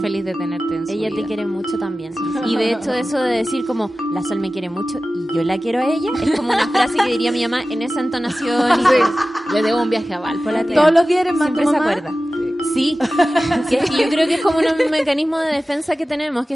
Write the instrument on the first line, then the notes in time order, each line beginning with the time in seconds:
marimba
Already playing: E4
0.34 D4
0.60 E4
1.12 D4
1.38 F4
1.64 E4
2.17 D4
2.43 E4
2.95 D4
3.21 F4
3.47 E4
3.99 D4
4.25 E4
4.77 D4
5.03 F4
5.29 E4
5.82 D4
6.08 E4
6.60 D4
6.86 F4
7.12 E4
7.64 D4
7.90 E4
8.42 D4
8.68 F4
8.94 E4
9.46 D4
9.72 E4
10.24 D4
10.51 F4
10.76 E4
11.29 D4
11.55 E4
12.08 D4
12.33 F4
12.60 E4
13.11 D4
13.37 E4
13.89 D4
14.16 F4
14.42 E4